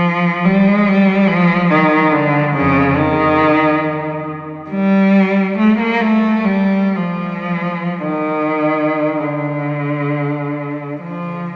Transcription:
cello
Already playing: F3
0.44 G3
0.67 G#3
0.88 G3
1.27 F3
1.70 D#3
2.10 D3
2.57 F2 C#3
2.96 D#3
4.70 G3
5.58 A3
5.79 A#3
6.01 A3
6.45 G3
6.97 F3
8.05 D#3
9.19 D3
11.01 F3

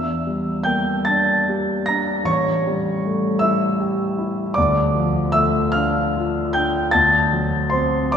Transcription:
grand piano
Already playing: E2 E5 E6
0.27 G3
0.63 A#3 G5 G6
1.05 D4 A5 A6
1.49 G4
1.86 D4 A#5 A#6
2.24 A1 C#5 C#6
2.67 G3
3.05 A3
3.39 E4 E5 E6
3.80 G4
4.19 E4
4.54 D2 D5 D6
4.95 F3
5.32 A3 E5 E6
5.72 D4 F5 F6
6.16 F4
6.53 D4 G5 G6
6.91 D2 A5 A6
7.33 F#3
7.70 C4 C5 C6
8.12 D6

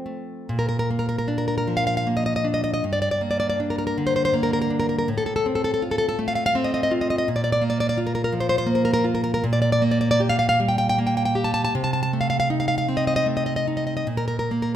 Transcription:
nylon-string guitar
Already playing: F3 C4
0.06 A3
0.49 A#2
0.59 A#4
0.69 A#4
0.79 A#4
0.90 A#3
0.99 A#4
1.09 A#4
1.18 A#4
1.28 D4
1.38 A#4
1.48 A#4
1.58 A#4
1.67 F3
1.77 F5
1.87 F5
1.97 F5
2.07 A#3
2.17 D#5
2.26 D#5
2.36 D#5
2.44 D4
2.54 D#5
2.64 D#5
2.74 D#5
2.84 G2
2.93 D5
3.02 D5
3.11 D5
3.21 A#3
3.31 D5
3.40 D5
3.50 D5
3.60 D4
3.70 A#4
3.78 A#4
3.87 A#4
3.98 D3
4.07 C5
4.16 C5
4.25 C5
4.34 A#3
4.43 A#4
4.53 A#4
4.62 A#4
4.70 D4
4.80 A#4
4.89 A#4
4.99 A#4
5.08 A2
5.18 A4
5.26 A4
5.36 A4
5.46 C4
5.55 A4
5.64 A4
5.74 A4
5.82 F4
5.91 A4
5.98 A4
6.09 A4
6.19 A3
6.28 F5
6.35 F5
6.46 F5
6.55 C4
6.64 D#5
6.74 D#5
6.83 D#5
6.91 F4
7.01 D#5
7.10 D#5
7.18 D#5
7.28 A#2
7.36 D5
7.44 D5
7.52 D5
7.61 A#3
7.70 D5
7.80 D5
7.89 D5
7.98 F4
8.07 A#4
8.15 A#4
8.24 A#4
8.32 F3
8.40 C5
8.49 C5
8.58 C5
8.66 A#3
8.75 A#4
8.85 A#4
8.94 A#4
9.04 F4
9.15 A#4
9.24 A#4
9.34 A#4
9.44 A#2
9.53 D5
9.62 D5
9.72 D5
9.82 A#3
9.91 D5
10.01 D5
10.11 D5
10.20 G4
10.29 F5
10.39 F5
10.49 F5
10.60 G3
10.69 G5
10.78 G5
10.89 G5
10.98 A#3
11.07 G5
11.17 G5
11.25 G5
11.35 G4
11.44 A5
11.54 A5
11.65 A5
11.75 C3
11.84 A5
11.93 A5
12.03 A5
12.13 A3
12.21 F5
12.30 F5
12.40 F5
12.50 D#4
12.60 F5
12.68 F5
12.78 F5
12.88 C4
12.97 D#5
13.07 D#5
13.16 D#5
13.26 A3
13.37 D#5
13.46 D#5
13.56 D#5
13.67 D#4
13.77 D#5
13.87 D#5
13.97 D#5
14.07 A#2
14.17 A#4
14.28 A#4
14.39 A#4
14.51 A#3
14.62 A#4

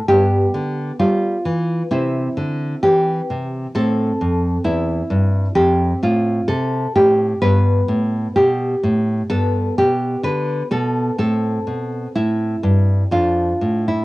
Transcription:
nylon-string guitar
0.08 G2 B3 G4
0.54 D3
0.99 G3 F4
1.45 E3
1.91 C3 C4 E4
2.37 D3
2.83 E3 G4
3.30 C3
3.75 A2 C4 A4
4.21 F2
4.64 E2 E4
5.10 G2
5.55 F2 C4 G4
6.03 A2 F4
6.48 C3 A4
6.96 A2 G4
7.42 G2 B3 B4
7.88 A2
8.36 B2 G4
8.83 A2
9.30 G2 B3 A4
9.78 B2 G4
10.23 D3 B4
10.71 B2 A4
11.18 A2 C4 A4
11.67 B2
12.15 A2 E4
12.63 G2
13.11 F2 D4 F4
13.61 A2
13.88 E4

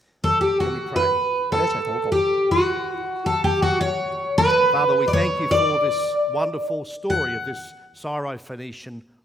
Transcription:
twelve-string acoustic guitar
0.24 A4
0.41 G4
0.60 F#4
0.96 B4
1.52 A4
2.12 G4
2.51 F#4
3.26 A4
3.44 G4
3.62 F#4
3.81 C#5
4.38 B4
5.08 D5
5.13 C#5
5.51 D5
7.10 F#5

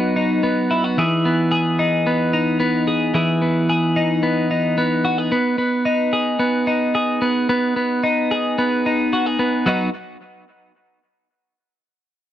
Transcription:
clean electric guitar
Already playing: F#3 B3 D#4 F#4
0.16 D#4
0.43 B3
0.71 E4
0.84 F#4
0.98 E3 G#4
1.25 B3
1.52 G#4
1.79 D#4
2.07 B3
2.33 D#4
2.60 B3
2.88 G#4
3.14 E3 G#4
3.42 B3
3.69 G#4
3.96 D#4
4.23 B3
4.51 D#4
4.78 B3
5.05 F#4
5.18 G#4
5.32 B3
5.58 B3
5.85 D#4
6.13 G#4
6.39 B3
6.67 D#4
6.95 G#4
7.22 B3
7.49 B3
7.76 B3
8.04 D#4
8.31 G#4
8.58 B3
8.86 D#4
9.13 F#4
9.26 G#4
9.39 B3
9.66 F#3 B3 D#4 F#4

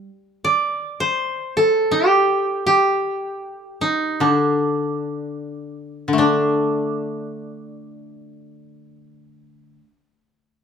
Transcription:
koto
0.45 D5
1.00 C5
1.57 A4
1.91 G4
2.66 G4
3.81 D#4
4.20 D3 D4
6.08 D3
6.13 A3
6.18 D4

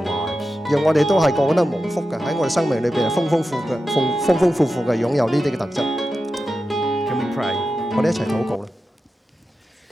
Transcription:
hollow-body jazz guitar
0.04 G#2 G#3 B3 G#4
0.27 C#5
0.40 G#3
0.65 B4
0.76 D#3 A#4
0.99 G#4
1.11 D#3
1.34 E3 F#4
1.48 F3 G#3 D#4 F4
1.72 G#4
1.84 G#3
2.20 E3 G#3 D4 F#4 G#4
2.43 E4
2.56 G#3 F#4
2.92 D#3 F#3 C#4 F#4 G#4
3.16 C#5
3.26 F#3
3.52 B4
3.62 A#2
3.67 A#4
3.87 G#4
3.98 D#3
4.21 C#3 F#4
4.34 B2 F#3 D#4 F4
4.58 G#4
4.70 F#3
4.93 D#4
5.05 B2
5.28 F4
5.40 F#3 F#4
5.76 C#3 G#3 C#4 F4 G#4
5.98 C#5
6.11 G#3
6.34 C5
6.47 G#2 A#4
6.70 G#4
6.82 C#3
7.07 C3 G4
7.19 A#2 A#3 C#4 F#4
7.43 G#4
7.54 B2
7.78 A#2
7.91 A2 A3 B3 E4 B4
8.16 F#4
8.26 A3 G4
8.49 B3

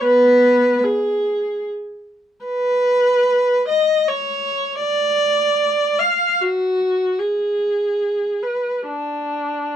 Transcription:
viola
0.03 B3 B4
0.84 G#4
2.45 B4
3.68 D#5
4.08 C#5
4.81 D5
5.99 F5
6.41 F#4
7.19 G#4
8.43 B4
8.87 D4

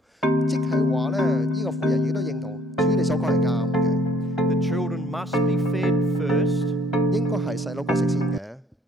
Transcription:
marimba
0.23 D#3 A#3 C4 G4
0.72 D#3 A#3 C4 G4
1.19 D#3 A#3 C4 G4
1.82 D#3 A#3 C4 G4
2.78 C3 F3 A3 C4 A4
3.28 C3 F3 A3 C4 A4
3.74 C3 F3 A3 C4 A4
4.38 C3 F3 A3 C4 A4
5.33 C3 F3 A#3 D4 A4
5.83 C3 F3 A#3 D4 A4
6.29 C3 F3 A#3 D4 A4
6.93 C3 F3 A#3 D4 A4
7.89 C3 F3 A#3 D4 G4

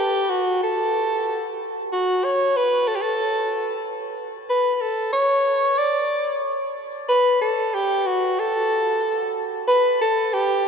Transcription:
soprano saxophone
Already playing: G4
0.30 F#4
0.63 A4
1.93 F#4
2.24 C#5
2.56 B4
2.88 A4
2.96 G4
3.02 A4
4.50 B4
4.75 B4
4.81 A4
5.13 C#5
5.78 D5
7.09 B4
7.41 A4
7.74 G4
8.06 F#4
8.40 A4
9.68 B4
10.01 A4
10.34 G4

